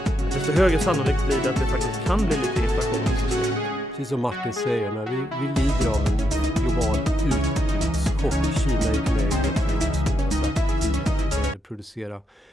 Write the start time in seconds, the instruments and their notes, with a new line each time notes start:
Already playing: ambient pad C#3 F#4 C#5, analog synth pad C#4 F#4 F#5, riser
0.06 synth pluck A4, kick, closed hi-hat, percussion blips, maracas
0.19 analog polysynth A2 G#3 F#4, synth pluck C#4, closed hi-hat, maracas
0.31 analog synth lead F#4, supersaw synth F#5, open hi-hat, maracas
0.44 synth pluck F#4, closed hi-hat, maracas
0.56 synth pluck G#4, analog synth lead G#4, supersaw synth G#5, kick, closed hi-hat, maracas
0.69 synth pluck A4, closed hi-hat, maracas
0.81 open hi-hat, percussion blips, maracas
0.94 synth pluck C#4, closed hi-hat, maracas
1.06 synth pluck F#4, analog synth lead F#4, supersaw synth F#5, kick, closed hi-hat, maracas
1.19 synth pluck G#4, closed hi-hat, maracas
1.31 analog synth lead E4, synth pluck A4, supersaw synth E5, open hi-hat, maracas
1.44 synth pluck C#4, closed hi-hat, maracas
1.56 synth pluck C#4, analog synth lead A4, ambient pad D#5, supersaw synth A5, kick, closed hi-hat, percussion blips, maracas
1.69 synth pluck F#4, closed hi-hat, maracas
1.81 analog polysynth A2 G#3 F#4, synth pluck G#4, open hi-hat, maracas
1.93 closed hi-hat, maracas
2.06 synth pluck A4, kick, closed hi-hat, maracas
2.19 analog polysynth A2 A3 F#4, synth pluck C#4, closed hi-hat, maracas
2.31 analog synth lead G#4, supersaw synth G#5, open hi-hat, percussion blips, maracas
2.44 synth pluck F#4, closed hi-hat, maracas
2.56 synth pluck G#4, analog synth lead A4, supersaw synth A5, kick, closed hi-hat, maracas
2.69 synth pluck A4, closed hi-hat, maracas
2.81 open hi-hat, maracas
2.94 synth pluck C#4, closed hi-hat, maracas
3.06 synth pluck F#4, analog synth lead G#4, supersaw synth G#5, kick, closed hi-hat, percussion blips, maracas
3.18 synth pluck G#4, closed hi-hat, maracas
3.31 analog synth lead F#4, synth pluck A4, supersaw synth F#5, open hi-hat, maracas
3.44 synth pluck C#4, closed hi-hat, maracas
3.56 analog synth lead G#4
4.31 analog synth lead F#4
4.56 analog synth lead G#4
5.06 analog synth lead F#4
5.31 analog synth lead E4
5.56 ambient pad C#3 E3 C#4, synth pluck C#4 C#5, analog synth lead E4, supersaw synth E5, kick, closed hi-hat, crash, impact, maracas
5.69 synth pluck D#4 D#5, closed hi-hat, maracas
5.81 analog synth bass C#2, analog polysynth C#3 E3 D#4, synth pluck E4 E5, open hi-hat, percussion blips, maracas
5.94 analog synth bass C#2, closed hi-hat, maracas
6.06 synth pluck G#4 G#5, kick, closed hi-hat, maracas
6.19 analog polysynth C#3 E3 E4, synth pluck C#4 C#5, closed hi-hat, maracas
6.31 analog synth bass C#2, analog synth lead D#4, supersaw synth D#5, open hi-hat, maracas
6.44 synth pluck D#4 D#5, closed hi-hat, maracas
6.56 analog synth lead E4, synth pluck E4 E5, supersaw synth E5, kick, closed hi-hat, percussion blips, maracas
6.69 synth pluck G#4 G#5, closed hi-hat, maracas
6.81 analog synth bass C#2, open hi-hat, maracas
6.94 synth pluck C#4 C#5, closed hi-hat, maracas
7.06 synth pluck D#4 D#5, analog synth lead D#4, supersaw synth D#5, kick, closed hi-hat, maracas
7.18 synth pluck E4 E5, closed hi-hat, maracas
7.31 analog synth bass C#2, analog synth lead C#4, synth pluck G#4 G#5, supersaw synth C#5, open hi-hat, percussion blips, maracas
7.44 synth pluck C#4 C#5, closed hi-hat, maracas
7.56 synth pluck C#4 C#5, analog synth lead D#4, supersaw synth D#5, kick, closed hi-hat, maracas
7.69 synth pluck D#4 D#5, closed hi-hat, maracas
7.81 analog synth bass C#2, analog polysynth C#3 E3 D#4, synth pluck E4 E5, open hi-hat, maracas
7.94 analog synth bass C#2, closed hi-hat, maracas
8.06 synth pluck G#4 G#5, kick, closed hi-hat, percussion blips, maracas
8.18 analog polysynth C#3 E3 D#4, synth pluck C#4 C#5, closed hi-hat, maracas
8.31 analog synth bass C#2, analog synth lead C#4, supersaw synth C#5, open hi-hat, maracas
8.44 synth pluck D#4 D#5, closed hi-hat, maracas
8.56 analog synth lead D#4, synth pluck E4 E5, supersaw synth D#5, kick, closed hi-hat, maracas
8.69 synth pluck G#4 G#5, closed hi-hat, maracas
8.81 analog synth bass C#2, open hi-hat, percussion blips, maracas
8.94 synth pluck C#4 C#5, closed hi-hat, maracas
9.06 analog synth lead C#4, synth pluck D#4 D#5, supersaw synth C#5, kick, closed hi-hat, maracas
9.19 synth pluck E4 E5, closed hi-hat, maracas
9.31 analog synth bass C#2, analog synth lead C4, synth pluck G#4 G#5, supersaw synth C5, open hi-hat, maracas
9.44 synth pluck C#4 C#5, closed hi-hat, maracas
9.56 synth pluck C#4 C#5, analog synth lead E4, supersaw synth E5, kick, closed hi-hat, percussion blips, maracas
9.69 synth pluck D#4 D#5, closed hi-hat, maracas
9.81 analog synth bass C#2, analog polysynth C#3 E3 D#4, synth pluck E4 E5, open hi-hat, maracas
9.94 analog synth bass C#2, closed hi-hat, maracas
10.06 synth pluck G#4 G#5, kick, closed hi-hat, maracas
10.19 synth pluck C#4 C#5, closed hi-hat, maracas
10.31 analog synth bass C#2, analog synth lead D#4, supersaw synth D#5, open hi-hat, percussion blips, maracas
10.44 synth pluck D#4 D#5, closed hi-hat, maracas
10.56 synth pluck E4 E5, analog synth lead E4, supersaw synth E5, kick, closed hi-hat, maracas
10.69 synth pluck G#4 G#5, closed hi-hat, maracas
10.81 analog synth bass C#2, open hi-hat, maracas
10.94 synth pluck C#4 C#5, closed hi-hat, maracas
11.06 synth pluck D#4 D#5, analog synth lead D#4, supersaw synth D#5, kick, closed hi-hat, percussion blips, maracas
11.19 synth pluck E4 E5, closed hi-hat, maracas
11.31 analog synth bass C#2, analog synth lead C#4, synth pluck G#4 G#5, supersaw synth C#5, open hi-hat, maracas
11.44 synth pluck C#4 C#5, closed hi-hat, maracas